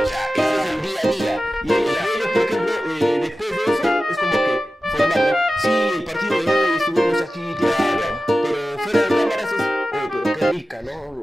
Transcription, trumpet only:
X:1
M:4/4
L:1/8
Q:1/4=182
K:Cm
V:1 name="Trumpet"
c6 z2 | B B c d d c2 B- | B2 z3 c d f | e d3 z d e g |
f e3 z B c e- | e d c B d4- | d4- d A B d | c B3 A G E F |]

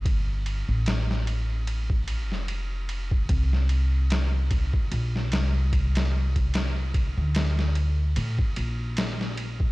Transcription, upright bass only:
X:1
M:4/4
L:1/16
Q:"Swing 16ths" 1/4=74
K:Bb
V:1 name="Upright bass" clef=bass
G,,,3 A,,,8 F,,,4- F,,, | C,,6- C,, z B,,,2 C,,6- | C,,3 D,,4- D,, A,, z B,,,6 |]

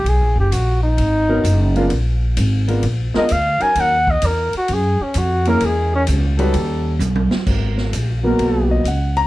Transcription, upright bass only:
X:1
M:4/4
L:1/8
Q:"Swing" 1/4=130
K:G#m
V:1 name="Upright bass" clef=bass
(3B,,, A,,, F,,, A,,,2 G,,,2 F,,,2 | A,,,2 G,,,2 A,,, z =D,, z | D,,2 E,, z F,, z ^E,,2 | E,,2 C,,2 D,,2 B,,, z |
G,,,2 A,,,2 B,,,2 C,,2 |]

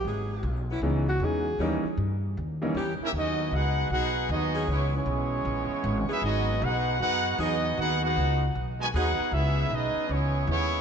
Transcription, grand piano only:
X:1
M:4/4
L:1/8
Q:"Swing" 1/4=155
K:G#m
V:1 name="Grand piano"
z4 [E,G,B,CD] z [E,G,B,CD] z | [E,=G,A,CD] z4 [E,G,A,CD] z2 | z8 | z8 |
z8 | z8 | z8 |]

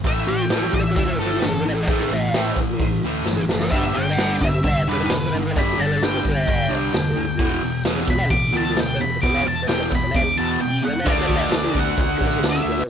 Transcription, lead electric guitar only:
X:1
M:4/4
L:1/8
Q:1/4=131
K:Em
V:1 name="Lead electric guitar"
e g2 e e A2 z | z8 | e g2 e e B2 z | b a g2 g4- |
g2 z b d' a g b | d' a g b d' a g f | d3 f f2 e2 |]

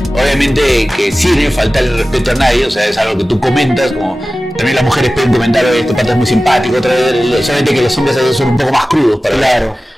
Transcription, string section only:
X:1
M:4/4
L:1/8
Q:1/4=140
K:Ebm
V:1 name="String section" clef=bass
[E,G,B,E]8- | [E,G,B,E]8 | [E,G,B,G]8- | [E,G,B,G]8- |
[E,G,B,G]8 |]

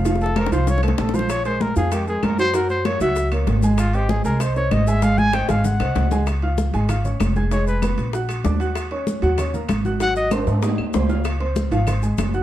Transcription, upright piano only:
X:1
M:4/4
L:1/8
Q:1/4=193
K:Ab
V:1 name="Upright piano"
[F,Ff]2 [=A,=Ac] [F,Ff]2 [A,Ac]2 [F,Ff]- | [F,Ff] [A,AB]2 [F,Ff] [A,AB] [A,AB]2 [_G,_G_g] | [_G,_G_g]2 [B,Bd] [G,Gg]2 [B,Bd]2 [A,Aa]- | [A,Aa] [Cce]2 [A,Aa] [Cce] [Cce]2 [A,Aa] |
[A,Aa]2 [Cce] [A,Aa]2 [Cce]2 [A,Aa] | [K:Db] z [Fff']2 [A,Aa] [Fff'] [Ddd']2 [Aaa'] | [A,Aa]2 [_C_c_c']2 [^F^f^f']2 [=D=d=d'] [Fff']- | [^F^f^f'] [Ddd']2 [G,Gg] [Ddd'] [B,Bb]2 [Ggg'] |
[G,Gg]2 [Ccc']2 [Eee']2 [Ccc'] [Fff']- | [Fff'] [Ccc']2 [F,Ff] [Ccc'] [A,Aa]2 [Ggg'] |]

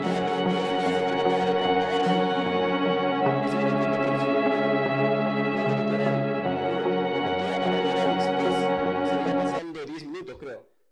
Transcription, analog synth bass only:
X:1
M:4/4
L:1/8
Q:1/4=75
K:F#mix
V:1 name="Analog synth bass" clef=bass
F,, F, F,, F, F,, F, F,, F,, | C, C C, C C, C C, C, | F,, F, F,, F, F,, F, F,, F,, |]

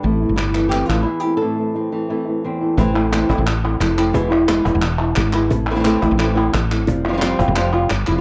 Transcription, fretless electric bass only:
X:1
M:4/4
L:1/16
Q:1/4=176
K:Am
V:1 name="Fretless electric bass" clef=bass
A,,,3 G,,,6- G,,, A,,,2 z4 | z16 | A,,,6 A,,, A,,,4- A,,, F,,,4 | E,,,6 E,,, E,,,4- E,,, ^G,,,4 |
A,,,6 A,,, A,,,4- A,,, A,,,4 | F,,,6 F,,, F,,,4- F,,, G,,,2 F,,,2 |]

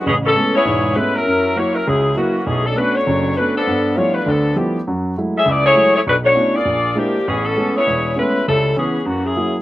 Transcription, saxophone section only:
X:1
M:4/4
L:1/16
Q:"Swing" 1/4=200
K:A
V:1 name="Saxophone section"
[E,B,CG]2 [E,B,CA]4 [B,EGc]6 [G,CEB]2 [F,CE_B]2- | [F,CE_B]4 [^A,EFc]2 [F,CE^A]2 [F,CEG]4 [E,A,CF]4 | [E,A,CG]2 [F,CDA]2 [A,DFB]2 [A,DFc]6 [A,DFB]2 [=F,B,DA]2- | [=F,B,DA]4 [A,D=Fc]2 [A,DFB]2 [F,B,DA]4 [F,B,D=G]3 z |
z6 [CGAe]2 [B,EGd]2 [A,EGc]4 [A,EGc]2 | [A,DFB]2 [A,DFc]4 [_B,=FGd]6 [=F,B,D=G]4 | [E,B,CG]2 [E,B,CA]4 [B,EGc]6 [G,CEB]4 | [=G,CEA]4 [E,B,C^G]4 [E,^A,CF]2 [F,CEG]4 z2 |]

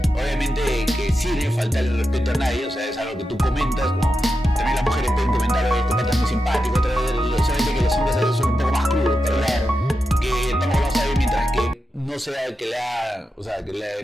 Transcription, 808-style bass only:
X:1
M:4/4
L:1/16
Q:1/4=143
K:Ebphr
V:1 name="808-style bass" clef=bass
E,,,8 B,,, E,,, E,,,3 B,,3 | D,,6 D,,2 z8 | E,,,4 G,,2 E,,,4 E,,,4 E,, E,,, | =B,,,8 =B,, B,,, B,,,6 |
E,,,4 B,,, E,,, E,,,4 E,,,3 B,,3 | D,,8- D,,2 D,,3 D, D,,2 | E,,,4 G,,2 E,,,4 E,,,4 E,, E,,, |]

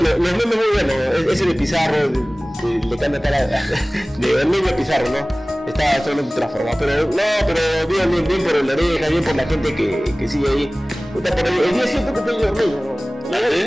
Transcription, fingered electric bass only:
X:1
M:4/4
L:1/16
Q:"Swing 16ths" 1/4=72
K:B
V:1 name="Fingered electric bass" clef=bass
B,,,2 z D,,3 D,,2 z2 B,,,2 A,,, z B,,, B,,, | [K:Bmix] B,,,2 z C,, B,,,2 G,,, z4 D,, z4 | A,,,2 z B,,, A,,,2 G,,, z4 C,, F,,,4 | B,,,2 z C,, B,,,2 G,,, z4 D,, z4 |]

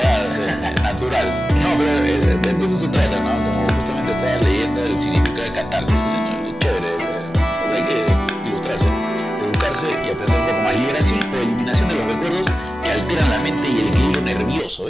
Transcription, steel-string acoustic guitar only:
X:1
M:4/4
L:1/8
Q:"Swing 16ths" 1/4=82
K:Em
V:1 name="Steel-string acoustic guitar"
[D,F]2 [A,B,F]2 [A,B,F] B, [A,B,F]2 | [D,F]2 [A,B,F]2 [A,B,F] B, [A,B,F]2 | [E,,E]2 [G,DE]2 [G,DE] D [G,DE]2 | [E,,E]2 [G,DE]2 [G,DE] D [G,DE]2 |
[D,F]2 [A,B,F]2 [A,B,F] B, [A,B,F]2 |]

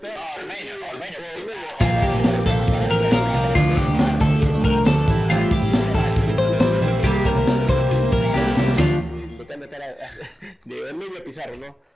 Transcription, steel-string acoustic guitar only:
X:1
M:4/4
L:1/16
Q:1/4=138
K:Dm
V:1 name="Steel-string acoustic guitar"
z16 | [B,,F,B,C]3 [F,B,C]3 [B,,F,B,C]3 [F,B,C]3 [B,,F,B,C]2 [B,,F,B,C]2 | [D,F,A,D]3 [F,A,D]3 [D,F,A,D]3 [F,A,D]3 [D,F,A,D]2 [E,G,CE]2 | [A,,E,G,CE]3 [G,CE]3 [E,G,CE]3 [G,CE]3 [E,G,CE]2 [E,G,CE]2 |
[C,G,B,E]3 [G,B,E]3 [C,G,B,E]3 [G,B,E]3 [C,G,B,E]2 [C,G,B,E]2 | [D,F,A,D]2 z12 z2 |]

